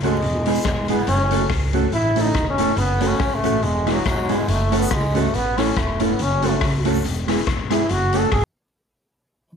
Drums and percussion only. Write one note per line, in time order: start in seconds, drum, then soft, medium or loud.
0.03 hi-hat pedal medium
0.03 open hi-hat medium
0.22 hi-hat pedal medium
0.22 open hi-hat medium
0.46 hi-hat pedal medium
0.46 open hi-hat medium
0.65 kick loud
0.65 cross-stick loud
0.65 hi-hat pedal medium
0.65 open hi-hat medium
0.88 hi-hat pedal medium
0.88 open hi-hat medium
1.07 hi-hat pedal medium
1.07 open hi-hat loud
1.31 hi-hat pedal medium
1.31 open hi-hat loud
1.50 kick loud
1.50 cross-stick loud
1.50 hi-hat pedal medium
1.50 open hi-hat medium
1.73 hi-hat pedal medium
1.73 open hi-hat loud
1.92 hi-hat pedal medium
1.92 open hi-hat medium
2.16 hi-hat pedal medium
2.16 open hi-hat medium
2.34 kick loud
2.34 cross-stick loud
2.34 hi-hat pedal medium
2.34 open hi-hat medium
2.58 hi-hat pedal medium
2.58 open hi-hat medium
2.58 open hi-hat loud
2.77 hi-hat pedal medium
2.77 open hi-hat medium
3.01 hi-hat pedal medium
3.01 open hi-hat medium
3.20 kick loud
3.20 cross-stick loud
3.20 hi-hat pedal medium
3.20 open hi-hat medium
3.44 hi-hat pedal medium
3.44 open hi-hat medium
3.63 hi-hat pedal medium
3.63 open hi-hat medium
3.87 cross-stick medium
3.87 hi-hat pedal medium
3.87 open hi-hat medium
4.06 kick loud
4.06 cross-stick loud
4.06 hi-hat pedal medium
4.06 open hi-hat medium
4.29 hi-hat pedal medium
4.29 open hi-hat loud
4.49 hi-hat pedal medium
4.49 open hi-hat medium
4.72 hi-hat pedal medium
4.72 open hi-hat loud
4.91 kick loud
4.91 cross-stick loud
4.91 hi-hat pedal medium
4.91 open hi-hat medium
5.15 hi-hat pedal medium
5.15 open hi-hat medium
5.34 hi-hat pedal medium
5.34 open hi-hat medium
5.58 cross-stick medium
5.58 hi-hat pedal medium
5.58 open hi-hat medium
5.76 kick loud
5.76 cross-stick loud
5.76 hi-hat pedal medium
5.76 open hi-hat medium
6.00 hi-hat pedal medium
6.00 open hi-hat loud
6.19 hi-hat pedal medium
6.19 open hi-hat medium
6.43 hi-hat pedal medium
6.43 open hi-hat loud
6.61 kick loud
6.61 cross-stick loud
6.61 hi-hat pedal medium
6.61 open hi-hat medium
6.85 hi-hat pedal medium
6.85 open hi-hat loud
7.04 hi-hat pedal medium
7.04 open hi-hat medium
7.28 cross-stick medium
7.28 hi-hat pedal medium
7.28 open hi-hat medium
7.47 kick loud
7.47 cross-stick loud
7.47 hi-hat pedal medium
7.47 open hi-hat medium
7.71 cross-stick medium
7.71 hi-hat pedal medium
7.71 open hi-hat loud
7.89 hi-hat pedal medium
7.89 open hi-hat medium
8.13 hi-hat pedal medium
8.13 open hi-hat loud
8.32 kick loud
8.32 cross-stick loud
8.32 hi-hat pedal medium
8.32 open hi-hat medium